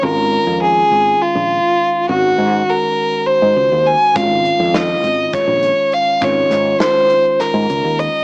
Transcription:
<<
  \new Staff \with { instrumentName = "Violin" } { \time 7/8 \key aes \mixolydian \tempo 4 = 102 bes'4 aes'4 f'4. | ges'4 bes'4 c''4 aes''8 | f''4 ees''4 des''4 f''8 | des''4 c''4 bes'4 ees''8 | }
  \new Staff \with { instrumentName = "Tine electric piano" } { \time 7/8 \key aes \mixolydian <ees aes des' f'>2.~ <ees aes des' f'>8 | <ees aes des' ges'>2.~ <ees aes des' ges'>8 | <ees aes des' f'>2.~ <ees aes des' f'>8 | <ees aes des' f'>2.~ <ees aes des' f'>8 | }
  \new Staff \with { instrumentName = "Fretless electric bass" } { \clef bass \time 7/8 \key aes \mixolydian aes,,8. f,8. aes,,8 r16 bes,,8 r8. | aes,,8 aes,8 r4 r16 aes,16 des,16 ees,8 r16 | aes,,8. f,8. aes,,8 r16 bes,,8 r8. | aes,,8 aes,8 r4 r16 aes,16 des,16 ees,8 r16 | }
  \new DrumStaff \with { instrumentName = "Drums" } \drummode { \time 7/8 r4 r4 r4. | r4 r4 r4. | <hh bd>8 hh8 <hh sn>8 hh8 <hh bd>8 hh8 hh8 | <hh bd>8 <hh sn>8 <hh sn>8 hh8 <hh sn>8 hh8 hh8 | }
>>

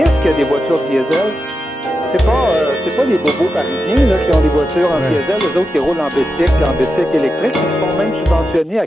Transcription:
<<
  \new Staff \with { instrumentName = "Grand piano" } { \time 6/8 \key bes \dorian \tempo 4. = 56 << { r2 r16 f''16 <bes' g''>16 <g' ees''>16~ | <g' ees''>16 r4. r16 <a' f''>8 <c'' a''>16 <a' ges''>16~ | <a' ges''>16 r2 r8. | r2 f''8 bes''8 | } \\ { <ees' g' bes' c'' ees''>2. | <f' ges' a' c'' ees''>2. | <f' aes' bes' des'' f''>2. | <ees' aes' bes' des'' ees''>4. <f' aes' bes' des'' d'' ees''>4. | } >> }
  \new Staff \with { instrumentName = "Grand piano" } { \clef bass \time 6/8 \key bes \dorian c4. r4. | r2. | r2. | ees4. ees4. | }
  \new Staff \with { instrumentName = "Tonewheel organ" } { \time 6/8 \key bes \dorian << { <bes g'>2. | <a a'>2. | <bes aes'>2.~ | <bes aes'>4. <aes f'>4. | } \\ { c'2. | ees'2. | des'2.~ | des'2. | } >> }
  \new Staff \with { instrumentName = "Tonewheel organ" } { \clef bass \time 6/8 \key bes \dorian ees2. | ges2.~ | ges2. | ees2. | }
  \new Staff \with { instrumentName = "Bassoon" } { \clef bass \time 6/8 \key bes \dorian c2 r8 fes,8 | f,2~ f,8 fes,8 | f,2 r8 d,8 | ees,4. ees,4 ces,8 | }
  \new DrumStaff \with { instrumentName = "Drums" } \drummode { \time 6/8 <hh bd>8 hh8 hh8 <hh ss>8 hh8 hh8 | <hh bd>8 hh8 hh8 <hh ss>8 hh8 <hh bd>8 | <hh bd>8 hh8 hh8 <hh ss>8 hh8 hh8 | <hh bd>8 hh8 hh8 <hh ss>8 hh8 <hh bd>8 | }
>>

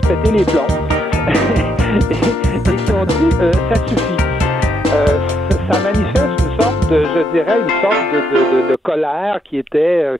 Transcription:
<<
  \new Staff \with { instrumentName = "Clean electric guitar" } { \time 4/4 \key f \mixolydian \tempo 4 = 137 r2 <g' bes'>8 <f' a'>8 <ees' g'>4 | r1 | r4. <g' bes'>8 <f' a'>8 <ees' g'>4 r8 | r1 |
r4. <a' c''>8 <f' a'>8 <d' f'>4. | }
  \new Staff \with { instrumentName = "Grand piano" } { \time 4/4 \key f \mixolydian << { c''8 r2. r8 | r1 | r1 | r1 |
r1 | } \\ { <bes ees' g' bes'>4 <bes ees' g' bes'>4 <bes ees' g' bes'>4 <bes ees' g' ces'' c''>4 | <bes d' f' bes'>4 <bes d' f' bes'>4 <bes d' f' g'>4 <bes d' f' a' bes'>4 | <c' ees' g' c''>4 <c' ees' g' c''>4 <c' ees' g' c''>4 <c' ees' g' c''>8 <c' f' a' c''>8~ | <c' f' a' c''>8 r8 <c' f' a' d''>4 <c' f' a' c''>4 <c' f' a' c''>4 |
<c' f' aes' a' c''>4 <c' f' a' c''>4 <c' f' a' d''>4 <c' f' g' a' c''>4 | } >> }
  \new Staff \with { instrumentName = "Saxophone section" } { \clef bass \time 4/4 \key f \mixolydian r4. <bes, g ees'>16 r16 <bes, g ees'>16 r16 <bes, g ees'>16 r16 <bes, g ees'>4 | r1 | r1 | r1 |
r4. <c a f'>16 r16 <c a f'>16 r16 <c a f'>16 r16 <c a f'>4 | }
  \new Staff \with { instrumentName = "Fingered electric bass" } { \clef bass \time 4/4 \key f \mixolydian ees,8. d,8 r16 ees,16 d,8 r16 ees,16 bes,,16 g,,8 a,,8 | bes,,8. a,,8 r16 c,16 bes,,16 bes,8 f,8 d,8 bes,,8 | c,8. bes,,8 r16 d,16 c,16 c8 g,,8 g,,8 f,,8~ | f,,8. g,8 r16 f,16 a,16 f8 c,8 g,,8 ees,8 |
r1 | }
  \new DrumStaff \with { instrumentName = "Drums" } \drummode { \time 4/4 <hh bd>8 <hh bd>16 sn16 <hh sn>8 <hh bd>8 <hh bd>8 <hh bd>8 <hh sn>8 <hh bd>8 | <hh bd>8 <hh bd>16 sn16 <hh sn>8 <hh bd>8 <hh bd>16 sn16 <hh bd>8 <hh sn>8 <hh bd>8 | <hh bd>8 <hh bd>16 sn16 <hh sn>8 <hh bd>8 <hh bd>8 <hh bd>8 <hh sn>8 <hh bd>8 | hh8 <hh bd>8 <hh sn>8 <hh bd>8 <hh bd>8 <hh bd>8 <hh sn>8 <hh bd>8 |
r4 r4 r4 r4 | }
>>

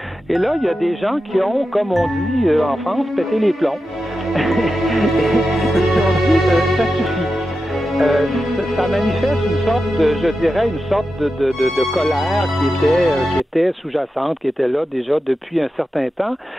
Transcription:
<<
  \new Staff \with { instrumentName = "Music box" } { \time 3/4 \key fis \minor \tempo 4 = 94 r8 <fis'' fis'''>2~ <fis'' fis'''>8 | <a'' a'''>2. | r4 <b'' b'''>2~ | <b'' b'''>4 r4 fis'''4~ |
fis'''8 gis'''2~ gis'''8~ | gis'''8 r2 r8 | r4. <e'' e'''>4. | }
  \new Staff \with { instrumentName = "Violin section" } { \time 3/4 \key fis \minor r4 e''4 e''4 | r4 e''4 e''4 | fis''2.~ | fis''2. |
e''2.~ | e''2~ e''8 r8 | cis'''4 b''4 a''4 | }
  \new Staff \with { instrumentName = "Violin section" } { \time 3/4 \key fis \minor r4 b'4 b'4 | r4 b'4 b'4 | cis''2.~ | cis''2. |
b'2.~ | b'2~ b'8 r8 | <a' e''>2. | }
  \new Staff \with { instrumentName = "Viola section" } { \time 3/4 \key fis \minor r4 gis'4 gis'4 | r4 gis4 gis4 | a'2.~ | a'2. |
gis'2.~ | gis'2~ gis'8 r8 | <cis' fis'>2. | }
  \new Staff \with { instrumentName = "Cello section" } { \time 3/4 \key fis \minor r4 gis4 b4 | cis'8 b4 cis'8 d'4 | e'2. | fis'2 e'8 r8 |
cis'4 b4 a4 | a4 gis4 r4 | fis,2. | }
  \new Staff \with { instrumentName = "Double bass section" } { \clef bass \time 3/4 \key fis \minor fis,,4 r2 | fis,,4 r2 | fis,,2.~ | fis,,2. |
fis,,2.~ | fis,,2~ fis,,8 r8 | fis,,2. | }
>>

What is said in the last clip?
Et là, il y a des gens qui ont, comme on dit euh, en France, pété les plombs et, qui ont dit euh, ça suffit. Ça manifeste une sorte de, je dirais, une sorte de, de, de, colère qui était, qui était sous-jacente, qui était là déjà depuis un certain temps.